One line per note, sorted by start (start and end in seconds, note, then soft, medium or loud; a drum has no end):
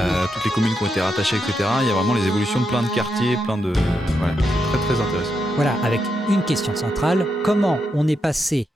0.09 0.22 C#5 medium
0.22 0.33 D#5 medium
0.36 0.48 C#5 medium
0.50 0.62 G#4 loud
0.62 0.76 B4 medium
0.76 0.87 G#4 medium
0.88 1.02 D#4 medium
1.02 1.16 F#4 medium
1.16 1.29 D#4 medium
1.30 1.41 B3 medium
1.43 1.69 C#4 medium
1.71 3.42 G#3 loud
3.44 3.63 G#5 medium
3.75 3.91 A1 medium
3.75 3.96 E3 medium
3.75 3.97 A3 medium
3.75 4.33 C#4 medium
3.75 3.97 C#4 loud
3.75 4.33 G4 medium
3.75 3.97 G4 loud
3.75 4.33 B4 loud
3.75 4.36 E5 medium
3.75 kick medium
3.75 snare loud
3.75 closed hi-hat medium
3.75 tambourine loud
4.07 4.37 D#2 medium
4.07 closed hi-hat medium
4.38 7.86 G#1 medium
4.38 7.88 F#3 medium
4.38 7.87 G#3 medium
4.38 7.86 B3 medium
4.38 7.92 B3 medium
4.38 7.86 F#4 medium
4.38 7.86 A#4 medium
4.38 kick loud
4.38 crash medium
4.45 7.95 D#4 medium
4.45 7.97 F#4 medium